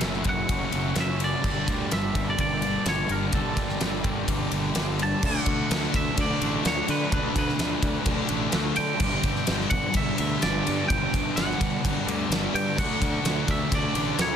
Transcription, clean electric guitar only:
0.00 0.06 F#5 loud
0.06 0.23 E5 loud
0.29 1.00 F#5 loud
1.00 1.23 E5 medium
1.24 1.93 D5 medium
1.93 2.29 E5 loud
2.30 2.39 D5 medium
2.40 2.88 D5 loud
2.89 3.12 C#5 medium
3.12 3.34 A#4 medium
3.34 4.72 A4 medium
5.03 5.26 A5 loud
5.26 5.96 F#5 loud
5.96 6.20 E5 loud
6.21 6.67 D5 loud
6.67 6.90 C#5 medium
6.90 7.12 B4 medium
7.13 7.37 B4 loud
7.39 8.83 B4 loud
8.77 9.70 G5 loud
9.70 9.95 F#5 loud
9.97 10.19 E5 loud
10.20 10.44 E5 medium
10.43 10.91 D5 medium
10.88 11.36 G5 loud
11.36 12.27 F#5 medium
12.55 12.79 G5 loud
12.79 13.50 F#5 loud
13.51 13.74 E5 loud
13.75 14.21 D5 loud
14.21 14.35 C#5 medium

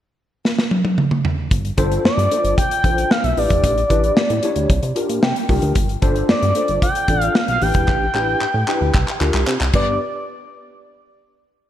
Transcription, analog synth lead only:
2.05 2.54 D5 medium
2.58 3.12 G5 loud
3.11 3.25 F5 loud
3.24 3.39 E5 medium
3.38 4.97 D5 medium
6.30 6.79 D5 medium
6.83 7.22 G5 loud
7.22 7.36 F5 loud
7.36 7.48 F5 loud
7.49 7.64 F5 medium
7.62 9.21 G5 loud
9.75 9.99 D5 medium

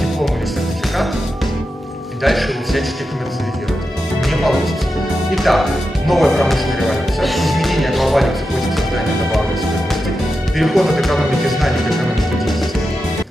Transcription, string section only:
3.69 4.80 E4 medium
3.69 4.80 E5 medium
4.82 5.93 F#4 medium
4.82 5.93 F#5 medium
5.95 7.06 G4 medium
5.95 7.06 G5 loud
7.08 8.20 A4 medium
7.08 8.19 A5 medium
8.21 10.16 G4 medium
8.21 10.16 G5 medium
10.20 12.71 F#4 medium
10.20 12.71 F#5 medium
12.75 13.23 E4 medium
12.75 13.23 E5 loud

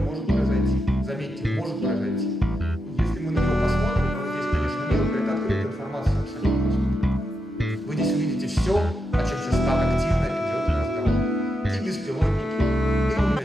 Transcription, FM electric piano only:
0.00 0.21 A3 medium
0.00 0.22 B3 medium
0.00 0.22 D4 medium
0.00 0.22 E4 medium
0.28 1.75 G3 medium
0.28 1.75 A3 medium
0.28 1.76 D4 medium
0.28 1.76 E4 medium
1.81 3.29 G3 medium
1.81 3.29 B3 medium
1.81 3.30 D4 medium
1.81 3.30 E4 medium
3.35 4.82 G3 medium
3.35 4.83 B3 medium
3.35 4.83 D4 medium
3.35 4.84 F#4 medium
4.89 6.37 A3 medium
4.89 6.37 B3 medium
4.89 6.38 D4 medium
4.89 6.38 E4 medium
6.43 7.90 G3 medium
6.43 7.91 A3 medium
6.43 7.91 D4 medium
6.43 7.92 E4 medium
7.97 9.44 G3 medium
7.97 9.45 B3 medium
7.97 9.45 D4 medium
7.97 9.46 E4 medium
9.51 10.98 G3 medium
9.51 10.98 B3 medium
9.51 10.99 D4 medium
9.51 11.00 F#4 medium
11.05 12.52 A3 medium
11.05 12.53 B3 medium
11.05 12.53 D4 medium
11.05 12.54 E4 medium
12.58 13.39 G3 medium
12.58 13.39 A3 medium
12.58 13.39 D4 medium
12.58 13.39 E4 medium

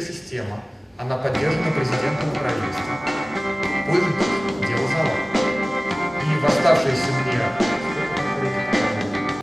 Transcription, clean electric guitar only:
1.35 1.90 D2 medium
1.35 1.90 A2 medium
1.35 1.63 D3 medium
1.35 1.64 A3 medium
1.35 1.65 C4 medium
1.35 1.65 F#4 medium
1.64 1.79 D3 medium
1.64 1.79 A3 medium
1.64 1.78 C4 medium
1.64 1.76 F#4 medium
1.78 1.91 D3 medium
1.78 1.92 A3 soft
1.78 1.92 C4 medium
1.78 1.92 F#4 medium
1.91 2.49 D2 medium
1.91 2.49 A2 medium
1.91 2.20 D3 medium
1.91 2.21 A3 medium
1.91 2.21 C4 medium
1.91 2.20 F#4 medium
2.21 muted clean electric guitar stroke soft
2.35 2.64 D3 soft
2.35 2.65 A3 medium
2.35 2.64 C4 medium
2.35 2.62 F#4 medium
2.63 2.77 D3 medium
2.63 2.79 A3 medium
2.63 2.79 C4 medium
2.63 2.79 F#4 medium
2.78 3.06 D3 medium
2.78 3.07 A3 medium
2.78 3.08 C4 medium
2.78 3.07 F#4 medium
3.06 3.33 D2 medium
3.06 3.33 A2 medium
3.06 3.22 D3 medium
3.06 3.22 A3 medium
3.06 3.21 C4 medium
3.06 3.20 F#4 medium
3.21 3.35 D3 soft
3.21 3.36 A3 medium
3.21 3.35 C4 medium
3.21 3.33 F#4 medium
3.35 3.62 C3 medium
3.35 3.63 G3 medium
3.35 3.51 C4 medium
3.35 3.50 E4 medium
3.35 3.49 G4 medium
3.35 3.49 C5 loud
3.49 3.64 C4 medium
3.49 3.63 E4 medium
3.49 3.65 G4 medium
3.49 3.65 C5 medium
3.63 4.19 C3 medium
3.63 4.21 G3 medium
3.63 3.92 C4 medium
3.63 3.92 E4 medium
3.63 3.94 G4 medium
3.63 3.95 C5 medium
3.92 4.08 C4 medium
3.92 4.06 E4 medium
3.92 4.06 G4 medium
3.92 4.05 C5 medium
4.06 4.22 C4 medium
4.06 4.21 E4 medium
4.06 4.22 G4 medium
4.06 4.23 C5 medium
4.20 4.77 C3 medium
4.20 5.34 G3 medium
4.20 4.49 C4 medium
4.20 4.48 E4 medium
4.20 4.49 G4 medium
4.20 4.50 C5 medium
4.49 muted clean electric guitar stroke soft
4.62 4.92 C4 medium
4.62 4.91 E4 medium
4.62 4.91 G4 medium
4.62 4.89 C5 medium
4.90 5.04 C4 medium
4.90 5.05 E4 medium
4.90 5.06 G4 medium
4.90 5.06 C5 medium
5.05 5.33 C4 medium
5.05 5.34 E4 medium
5.05 5.35 G4 medium
5.05 5.35 C5 medium
5.33 5.76 C3 medium
5.33 5.90 G3 medium
5.33 5.49 C4 medium
5.33 5.48 E4 medium
5.33 5.48 G4 medium
5.33 5.46 C5 medium
5.47 5.61 C4 medium
5.47 5.62 E4 medium
5.47 5.63 G4 medium
5.47 5.63 C5 medium
5.62 5.77 C4 medium
5.62 5.77 E4 medium
5.62 5.77 G4 medium
5.62 5.75 C5 medium
5.76 5.90 C4 soft
5.76 5.89 E4 medium
5.76 5.92 G4 medium
5.76 5.88 C5 medium
5.90 6.46 F2 medium
5.90 6.47 C3 medium
5.90 6.17 F3 medium
5.90 6.19 G3 medium
5.90 6.19 C4 medium
5.90 6.20 F4 medium
6.18 6.33 F3 medium
6.18 6.34 G3 medium
6.18 6.32 C4 medium
6.18 6.32 F4 medium
6.33 6.48 F3 medium
6.33 6.49 G3 medium
6.33 6.48 C4 medium
6.33 6.49 F4 medium
6.47 7.04 F2 medium
6.47 7.04 C3 medium
6.47 6.75 F3 medium
6.47 6.76 G3 medium
6.47 6.76 C4 medium
6.47 6.76 F4 medium
6.76 muted clean electric guitar stroke soft
6.91 7.20 F3 soft
6.91 7.19 G3 medium
6.91 7.19 C4 medium
6.91 7.18 F4 medium
7.19 7.32 F3 medium
7.19 7.33 G3 medium
7.19 7.34 C4 medium
7.19 7.35 F4 medium
7.33 7.62 F3 medium
7.33 7.62 G3 medium
7.33 7.63 C4 medium
7.33 7.63 F4 medium
7.62 8.03 F2 medium
7.62 8.03 C3 medium
7.62 7.76 F3 medium
7.62 7.75 G3 medium
7.62 7.75 C4 medium
7.62 7.74 F4 medium
7.75 7.87 F3 medium
7.75 7.88 G3 medium
7.75 7.89 C4 medium
7.75 7.90 F4 medium
7.89 8.05 F3 medium
7.89 8.04 G3 medium
7.89 8.03 C4 medium
7.89 8.03 F4 medium
8.04 8.17 F3 medium
8.04 8.16 G3 medium
8.04 8.16 C4 medium
8.04 8.15 F4 medium
8.17 8.71 G2 medium
8.17 8.71 D3 medium
8.17 8.43 G3 medium
8.17 8.44 B3 medium
8.17 8.45 D4 medium
8.17 8.46 G4 medium
8.45 8.60 G3 medium
8.45 8.59 B3 medium
8.45 8.58 D4 medium
8.45 8.57 G4 medium
8.59 8.72 G3 medium
8.59 8.72 B3 medium
8.59 8.72 D4 medium
8.59 8.73 G4 medium
8.72 9.29 G2 medium
8.72 9.29 D3 medium
8.72 8.99 G3 medium
8.72 8.99 B3 medium
8.72 9.00 D4 medium
8.72 9.00 G4 medium
9.00 muted clean electric guitar stroke soft
9.14 9.41 G3 medium
9.14 9.41 B3 medium
9.14 9.41 D4 medium
9.14 9.41 G4 medium

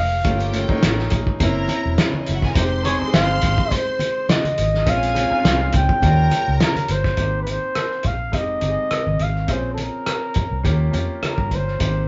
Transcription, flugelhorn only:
0.00 0.54 F5 medium
2.56 2.83 C5 medium
2.85 2.98 C#5 medium
3.14 3.74 F5 medium
3.73 4.31 C5 medium
4.30 4.91 D#5 medium
4.89 5.75 F5 loud
5.76 6.57 G5 loud
6.64 6.93 A#4 medium
6.92 7.41 C5 loud
7.42 7.51 B4 medium
7.50 8.08 C5 medium
8.06 8.36 F5 medium
8.35 9.24 D#5 medium
9.22 9.52 F5 medium
9.51 9.72 C5 medium
9.74 9.83 A4 medium
9.81 10.97 A#4 medium
11.27 11.57 A#4 medium
11.55 12.08 C5 medium

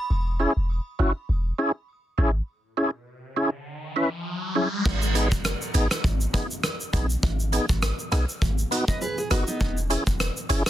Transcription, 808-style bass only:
0.10 0.46 E1 loud
0.57 0.80 E1 medium
0.99 1.12 F#1 medium
1.29 1.52 E1 loud
2.18 2.41 G#1 loud
4.86 5.33 G#1 loud
5.32 5.55 F#1 medium
5.75 5.88 G#1 medium
6.04 6.27 G#1 loud
6.93 7.17 A#1 medium
7.23 7.59 G#1 loud
7.69 7.93 G#1 loud
8.12 8.25 B1 medium
8.42 8.65 G#1 loud
9.31 9.44 F#1 medium
9.61 9.97 E1 loud
10.07 10.30 E1 medium
10.50 10.63 F#1 medium

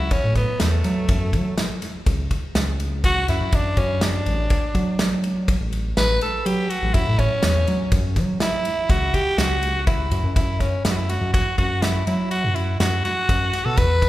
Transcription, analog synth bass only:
0.00 0.10 C#2 medium
0.24 0.46 A2 medium
0.61 0.82 E2 loud
0.84 1.06 F#3 medium
1.09 1.35 F#2 loud
1.33 1.55 F#3 medium
2.06 2.28 C#2 medium
2.55 3.24 C#2 medium
3.29 3.40 F#2 medium
3.41 3.52 F#2 medium
3.53 3.75 F#2 medium
3.77 4.22 F#2 loud
4.26 4.48 A1 loud
4.75 5.56 F#3 medium
5.60 5.93 A1 medium
5.97 6.19 A1 medium
6.46 6.68 F#3 medium
6.82 6.93 A1 loud
6.95 7.06 F#2 loud
7.07 7.29 A2 medium
7.43 7.65 E2 loud
7.68 7.90 F#3 loud
7.92 8.18 F#2 loud
8.16 8.38 F#3 medium
8.89 9.12 C#2 medium
9.38 10.07 C#2 medium
10.11 10.23 F#2 medium
10.24 10.35 F#2 medium
10.36 10.81 F#2 medium
10.85 11.18 F#2 loud
11.21 11.43 F#2 loud
11.58 12.03 F#2 medium
12.07 12.45 F#3 medium
12.44 12.77 F#2 medium
12.80 13.02 F#2 medium
13.29 13.51 F#2 medium
13.66 13.77 B2 loud
13.78 14.08 E2 medium

